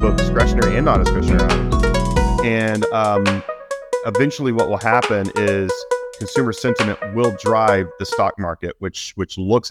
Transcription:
Already playing: 808-style bass E1, analog synth pad E3 G#3 F#4, synth keys F#3 G#3 B3 E4, synth pluck D#5, synth bell D#6
0.18 synth keys F#3, synth pluck C#5, closed hi-hat
0.39 808-style bass E1, synth keys F#4, synth pluck B4, kick, closed hi-hat
0.62 string section B1 G#2 F#3, synth keys F#3, synth pluck B4, synth bell E6, closed hi-hat
0.84 synth keys G#3
0.95 808-style bass E1, kick
1.06 synth pluck A#4, closed hi-hat
1.17 808-style bass E2
1.28 808-style bass E1, string section B1 G#2 F#3, synth keys B3, kick, closed hi-hat
1.39 synth pluck B4
1.50 synth keys F#3, synth pluck G#4, clap, closed hi-hat
1.72 808-style bass E1, synth keys E4, synth bell C#6, kick, closed hi-hat
1.80 synth pluck A#4, closed hi-hat
1.87 closed hi-hat
1.94 synth keys F#3, synth pluck C#5, synth bell B5, closed hi-hat
2.00 closed hi-hat
2.05 closed hi-hat
2.11 closed hi-hat
2.16 808-style bass E1, synth keys F#4, synth pluck B4, synth bell A#5, kick, open hi-hat
2.38 synth pluck B4, closed hi-hat
2.60 closed hi-hat
2.68 closed hi-hat
2.75 closed hi-hat
2.82 synth pluck A#4, closed hi-hat
3.04 closed hi-hat
3.16 synth pluck B4
3.26 synth pluck C#5, clap, closed hi-hat
3.49 synth pluck D#5
3.71 synth pluck C#5, closed hi-hat
3.93 synth pluck B4, closed hi-hat
4.15 synth pluck B4, closed hi-hat
4.59 synth pluck A#4, closed hi-hat
4.81 closed hi-hat
4.92 synth pluck B4
5.03 synth pluck G#4, clap, closed hi-hat
5.25 closed hi-hat
5.36 synth pluck A#4, closed hi-hat
5.47 synth pluck C#5, closed hi-hat
5.69 synth pluck B4, closed hi-hat
5.91 synth pluck B4, closed hi-hat
6.13 closed hi-hat
6.21 closed hi-hat
6.28 closed hi-hat
6.35 synth pluck A#4, closed hi-hat
6.58 closed hi-hat
6.68 synth pluck B4
6.79 synth pluck C#5, clap, closed hi-hat
7.02 synth pluck D#5
7.24 synth pluck C#5, closed hi-hat
7.46 synth pluck B4, closed hi-hat
7.68 synth pluck B4, closed hi-hat
8.12 synth pluck A#4, closed hi-hat

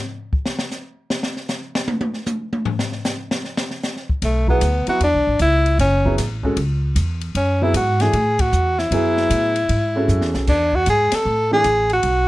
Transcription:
0.33 kick
0.46 snare
0.59 snare
0.71 snare, hi-hat pedal
1.10 snare
1.23 snare
1.37 snare
1.49 snare, hi-hat pedal
1.75 snare
1.88 high tom
2.01 high tom
2.14 snare
2.26 hi-hat pedal, high tom
2.53 high tom
2.65 floor tom
2.79 snare
2.92 snare
3.05 snare, hi-hat pedal
3.31 snare
3.45 snare
3.57 snare
3.71 snare
3.83 snare, hi-hat pedal
3.97 snare
4.09 kick
4.22 upright bass B1, tenor saxophone A3, snare, ride
4.48 grand piano F#3 B3 E4 G#4, tenor saxophone B3, kick
4.61 upright bass D2, hi-hat pedal, ride
4.87 grand piano F#3 B3 E4 F#4, tenor saxophone F#4, muted upright bass stroke, ride
5.00 upright bass E2, tenor saxophone D4, ride
5.14 upright bass B1
5.27 upright bass A1
5.39 upright bass C#2, tenor saxophone E4, hi-hat pedal, ride
5.66 ride
5.79 upright bass F#1, tenor saxophone C#4, snare, ride
6.05 grand piano F#3 B3 E4 G#4, kick
6.18 upright bass A1, snare, hi-hat pedal, ride
6.43 grand piano G#3 C#4 F#4 A4, kick
6.57 upright bass C#2, ride
6.95 upright bass E2, hi-hat pedal, ride
7.21 ride
7.35 upright bass F#2, tenor saxophone C#4, ride
7.62 grand piano F#3 B3 E4 G#4, tenor saxophone E4
7.74 upright bass G#2, tenor saxophone F#4, hi-hat pedal, ride
8.00 grand piano E3 A3 D4 F#4, tenor saxophone G#4, snare, ride
8.13 upright bass A2, ride
8.39 tenor saxophone F#4, kick, ride
8.52 upright bass E2, hi-hat pedal
8.79 tenor saxophone E4, snare
8.91 upright bass F#2, grand piano F#3 B3 E4 G#4, ride
9.17 snare
9.30 upright bass A2, hi-hat pedal, ride
9.56 ride
9.69 upright bass G#2, ride
9.95 grand piano C#4 F#4 G#4 A4
10.08 upright bass F#2, hi-hat pedal
10.21 upright bass E2, snare
10.34 upright bass B1, snare
10.47 upright bass E2, tenor saxophone D4, kick, snare, crash
10.73 tenor saxophone F#4, kick
10.86 upright bass G#2, tenor saxophone G#4, hi-hat pedal, ride
11.12 tenor saxophone A4, muted upright bass stroke, snare, ride
11.25 upright bass A2
11.51 grand piano E3 A3 D4 G#4, tenor saxophone G#4
11.64 upright bass A1, hi-hat pedal, ride
11.90 tenor saxophone F#4, ride
12.03 upright bass B1, ride

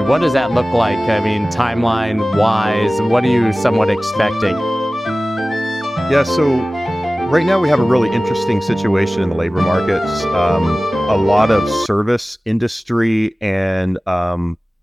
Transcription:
Already playing: grand piano C2, fiddle C5
0.05 grand piano C4 D4 E4, tin whistle D6
0.09 fiddle D5
0.21 fiddle C5, tin whistle C6
0.36 tin whistle A#5
0.50 grand piano F2, fiddle A4, tin whistle A5
0.84 grand piano A3 C4 F4
0.97 grand piano A3 C4 F4
1.44 grand piano F2
1.73 grand piano A3 C4 F4
1.88 grand piano A3 C4 F4
2.18 fiddle C5, tin whistle C6
2.33 grand piano G2, fiddle E5, tin whistle E6
2.50 fiddle D5, tin whistle D6
2.64 grand piano A#3 D4 G4, fiddle C5, tin whistle C6
2.78 grand piano A#3 D4 G4, fiddle A#4, tin whistle C6
2.84 tin whistle A#5
3.10 fiddle G4, tin whistle G5
3.22 grand piano G2, fiddle A#4, tin whistle A#5
3.41 fiddle G4, tin whistle G5
3.55 grand piano A#3 D4 G4, fiddle A4, tin whistle A5
3.69 grand piano A#3 D4 G4, fiddle A#4, tin whistle A#5
3.98 fiddle D5, tin whistle D6 E6
4.13 grand piano A2, fiddle C5, tin whistle C6
4.31 fiddle D5, tin whistle D6
4.42 grand piano C4 E4 A4, tin whistle F6
4.46 fiddle E5, tin whistle E6
4.59 grand piano C4 E4 A4, fiddle C5, tin whistle C6
4.78 fiddle C5
4.93 fiddle D5, tin whistle D6
5.05 grand piano A2, fiddle E5, tin whistle G6
5.09 tin whistle E6
5.37 grand piano C4 E4 A4, fiddle G5, tin whistle G6
5.50 grand piano C4 E4 A4, fiddle A5, tin whistle A6
5.81 fiddle D5, tin whistle D6
5.96 grand piano F2, fiddle E5, tin whistle E6
6.13 fiddle D5, tin whistle D6
6.27 grand piano C4 F4 A4, fiddle C5, tin whistle C6
6.41 grand piano C4 F4 A4, fiddle A4, tin whistle A5
6.58 fiddle G4
6.72 fiddle F4, tin whistle F5
6.86 grand piano F2, fiddle A4, tin whistle A5
7.04 fiddle F4, tin whistle F5
7.17 grand piano C4 F4 A4, fiddle G4, tin whistle G5
7.28 fiddle A4, tin whistle A5 A#5
7.32 grand piano C4 F4 A4
7.48 tin whistle C6
7.63 fiddle A4, tin whistle A5
7.77 grand piano G2, fiddle A#4, tin whistle A#5 C6
8.09 grand piano A#3 G4 A4
8.24 grand piano A#3 G4 A4
8.68 grand piano G2
8.99 grand piano A#3 G4 A4
9.13 grand piano A#3 G4 A4
9.57 grand piano G2, fiddle D5, tin whistle D6
9.74 grand piano A#3 G4 A4, fiddle E5, tin whistle E6
9.88 grand piano A#3 G4 A4, fiddle F5, tin whistle F6
10.02 grand piano D2, fiddle E5, tin whistle E6
10.19 grand piano A#3 G4 A4, fiddle D5, tin whistle D6
10.32 grand piano A#3 G4 A4, fiddle C5, tin whistle C6
10.45 fiddle A#4
10.50 grand piano G2, tin whistle A#5
10.63 grand piano A#3 G4 A4, fiddle D5, tin whistle E6
10.70 tin whistle D6
10.78 grand piano A#3 G4 A4
10.92 grand piano D2, fiddle C5, tin whistle C6
11.08 grand piano A#3 G4 A4, fiddle A#4, tin whistle A#5
11.23 grand piano A#3 G4 A4, fiddle A#4, tin whistle A#5
11.37 grand piano D2, fiddle D5, tin whistle E6
11.43 tin whistle D6
11.54 grand piano D4 F4 A4
11.67 grand piano D4 F4, fiddle C5, tin whistle C6
11.71 grand piano A4

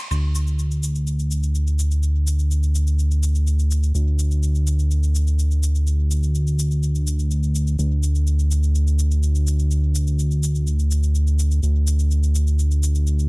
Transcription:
0.11 analog synth bass D2, shaker
0.35 shaker
0.47 shaker
0.59 shaker
0.71 shaker
0.83 shaker
0.95 shaker
1.07 shaker
1.19 shaker
1.31 shaker
1.43 shaker
1.55 shaker
1.67 shaker
1.79 shaker
1.91 shaker
2.03 shaker
2.27 shaker
2.39 shaker
2.51 shaker
2.63 shaker
2.75 shaker
2.87 shaker
2.99 shaker
3.11 shaker
3.23 shaker
3.35 shaker
3.47 shaker
3.59 shaker
3.71 shaker
3.83 shaker
3.95 analog synth bass D2, shaker
4.19 shaker
4.31 shaker
4.43 shaker
4.55 shaker
4.67 shaker
4.79 shaker
4.91 shaker
5.03 shaker
5.15 shaker
5.27 shaker
5.39 shaker
5.51 shaker
5.63 shaker
5.75 shaker
5.87 shaker
6.11 shaker
6.23 shaker
6.35 shaker
6.47 shaker
6.59 shaker
6.71 shaker
6.83 shaker
6.95 shaker
7.07 shaker
7.19 shaker
7.31 shaker
7.43 shaker
7.55 shaker
7.67 shaker
7.79 analog synth bass D2, shaker
8.03 shaker
8.15 shaker
8.27 shaker
8.39 shaker
8.51 shaker
8.63 shaker
8.75 shaker
8.87 shaker
8.99 shaker
9.11 shaker
9.23 shaker
9.35 shaker
9.47 shaker
9.59 shaker
9.71 shaker
9.95 shaker
10.07 shaker
10.19 shaker
10.31 shaker
10.43 shaker
10.55 shaker
10.67 shaker
10.79 shaker
10.91 shaker
11.03 shaker
11.15 shaker
11.27 shaker
11.39 shaker
11.51 shaker
11.63 analog synth bass D2, shaker
11.87 shaker
11.99 shaker
12.11 shaker
12.23 shaker
12.35 shaker
12.47 shaker
12.59 shaker
12.71 shaker
12.83 shaker
12.95 shaker
13.07 shaker
13.19 shaker

